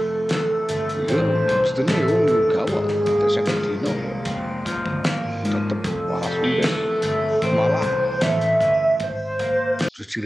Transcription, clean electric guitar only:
Already playing: F2 F3 A3 C4
0.30 E3
0.70 A3
1.08 C4
1.48 E3
1.88 A3
2.28 E3
2.68 G#2
3.07 A#3
3.47 F3
3.87 A#3
4.27 C4
4.66 F3
5.05 A#3
5.45 F3
5.85 F2
6.25 G3
6.44 A3
6.64 E3
7.03 A3
7.43 C4
7.83 E3
8.23 A3
8.63 E3
9.40 A#3
9.80 F3

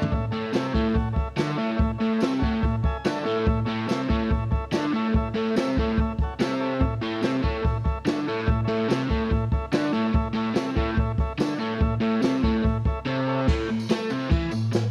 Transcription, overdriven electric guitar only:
Already playing: D3 D4
0.12 A2
0.32 A2 A3
0.53 C3 C4
0.74 A2 A3
0.95 A2
1.37 D3 D4
1.58 A2 A3
1.79 A2
2.01 A2 A3
2.22 C3 C4
2.43 A2 A3
2.64 A2
3.05 D3 D4
3.26 A2 A3
3.47 A2
3.67 A2 A3
3.88 C3 C4
4.09 A2 A3
4.31 A2
4.72 D3 D4
4.92 A2 A3
5.14 A2
5.34 A2 A3
5.56 C3 C4
5.78 A2 A3
5.99 A2
6.39 C3 C4
6.81 A2
7.02 A2 A3
7.23 C3 C4
7.43 A2 A3
7.63 A2
8.05 D3 D4
8.28 A2 A3
8.47 A2
8.68 A2 A3
8.88 C3 C4
9.09 A2 A3
9.30 A2
9.73 D3 D4
9.93 A2 A3
10.13 A2
10.33 A2 A3
10.54 C3 C4
10.76 A2 A3
10.96 A2
11.38 D3 D4
11.58 A2 A3
11.79 A2
12.00 A2 A3
12.21 C3 C4
12.43 A2 A3
12.64 A2
13.05 C3 C4
13.48 A2 A3
13.70 A2
13.90 A3 A4
14.11 C3 C4
14.30 E3 E4
14.52 A2
14.73 A2

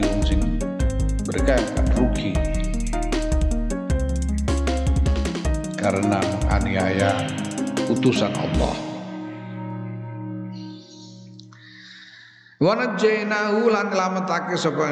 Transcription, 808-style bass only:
Already playing: D#1
0.22 D#1
0.32 D#1
0.80 G#1
1.00 G#1
1.38 G#1
1.77 G#1
1.87 G#1
2.35 D#1
2.54 D#1
3.32 D#1
3.42 D#1
3.90 C#2
4.48 C#2
4.87 C#2
4.96 C#2
5.06 C#2

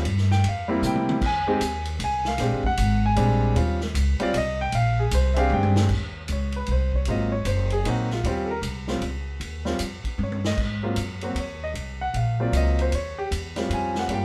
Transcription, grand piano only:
0.32 G5
0.48 F5
0.68 G3 A#3 C4 E4
0.86 G5
1.26 G#5
1.47 G#3 C4 D#4 G4
2.04 G#5
2.27 F5
2.40 G#3 C4 D4 G4
2.66 F#5
3.06 G#5
3.16 G3 G#3 C4 D4
3.56 G3 C4 C#4 F4
4.20 G3 C4 C#4 F4 D5
4.37 D#5
4.61 G5
4.75 F5
4.99 G#4
5.14 C5
5.34 C4 D4 G4 G#4 E5
5.39 F5
5.54 G5
6.32 C#5
6.56 B4
6.72 C5
6.96 C#5
7.08 F#3 A#3 C4 F4 D#5
7.32 C#5
7.47 C5
7.72 G#4
7.85 F#3 A#3 C4 D#4 F#4
8.13 F4
8.25 G3 C4 C#4 F4 G4
8.46 A4
8.51 A#4
8.88 G3 C4 C#4 F4
9.65 G3 C4 C#4 F4
10.23 C#5
10.46 D#5
10.83 F#3 A#3 C4 F4
11.23 F#3 A#3 C4 F#4
11.40 C#5
11.64 D#5
12.01 F#5
12.16 F5
12.40 F#3 A#3 C4 F4 D5
12.53 D5
12.57 D#5
12.81 C5
12.95 C#5
13.18 G4
13.56 G3 C4 C#4 F4
13.74 G#5
13.99 F#5
14.10 G3 A#3 C#4 F4 G5

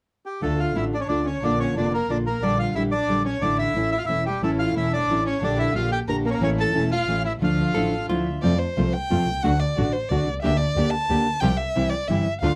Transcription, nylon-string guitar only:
0.41 D3 A3 D4 F4
0.76 D3 A3 D4 F4
1.09 D3 A3 D4 F4
1.43 D3 A#3 D4 F4
1.76 D3 A#3 D4 F4
2.09 D3 A#3 D4 F4
2.42 D3 G3 D4 G4
2.75 D3 G3 D4 G4
3.09 D3 G3 D4 G4
3.42 D3 A3 D4 E4
3.76 E3 A3 C#4 E4
4.08 E3 A3 C#4 E4
4.42 E3 A3 C#4 E4
4.76 E3 A3 C#4 E4
5.09 E3 A3 C#4 E4
5.42 D3 A3 D4 G4
5.75 D3 A3 D4 G4
6.08 D3 A3 D4 G4
6.41 E3 A3 C#4 E4
6.74 E3 A3 C#4 E4
7.08 E3 A3 C#4 E4
7.41 D3 F3 A3 D4
7.75 D3 F3 A3 D4 E4
8.09 D3 F3 A3 D4 E4
8.43 C3 F3 A3 C4 F4
8.77 C3 F3 A3 C4 F4
9.10 C3 F3 A3 C4 F4
9.43 D3 A3 D4 F#4
9.77 D3 A3 D4 F#4
10.11 D3 A3 D4 F#4
10.43 D3 A#3 D4 G4
10.77 D3 A#3 D4 G4
11.10 D3 A#3 D4 G4
11.42 C3 F3 G3 C4 G4
11.75 C3 E3 G3 C4 E4
12.09 C3 E3 G3 C4 E4
12.42 D3 A3 D4 F4

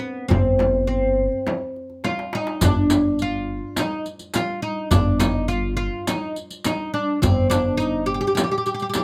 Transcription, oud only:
0.00 B3
0.28 C4
0.87 C4
2.04 F4
2.35 D#4
2.64 D4
3.22 F4
3.79 D#4
4.35 F4
4.62 D#4
4.91 D4
5.20 D#4
5.48 F4
5.77 F4
6.08 D#4
6.66 D#4
6.94 D4
7.22 C4
7.50 D4
7.77 D#4
8.06 G4
8.14 G4
8.21 G4
8.27 G4
8.35 G4
8.44 G4
8.51 G4
8.58 G4
8.66 G4
8.74 G4
8.82 G4
8.89 G4
8.96 G4

